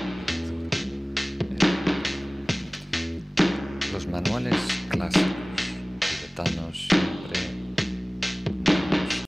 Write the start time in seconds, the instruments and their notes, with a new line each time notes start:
Already playing: analog synth bass B1
0.28 analog synth bass E2, open hi-hat
0.72 analog synth bass C#2, kick, open hi-hat
1.17 open hi-hat
1.40 kick
1.60 snare, open hi-hat
1.87 snare
2.05 analog synth bass C#2, open hi-hat
2.49 analog synth bass G1, kick, open hi-hat
2.73 closed hi-hat
2.93 analog synth bass E2, open hi-hat
3.17 analog synth bass G1
3.37 analog synth bass C#2, snare, open hi-hat
3.81 open hi-hat
4.25 analog synth bass B1, kick, open hi-hat
4.52 snare
4.69 open hi-hat
4.94 kick
5.14 snare, open hi-hat
5.58 analog synth bass B1, open hi-hat
6.02 analog synth bass F#1, open hi-hat
6.46 kick, open hi-hat
6.90 snare, open hi-hat
7.34 analog synth bass B1, open hi-hat
7.78 analog synth bass B1, kick, open hi-hat
8.23 open hi-hat
8.46 kick
8.66 snare, open hi-hat
8.92 snare
9.10 analog synth bass B1, open hi-hat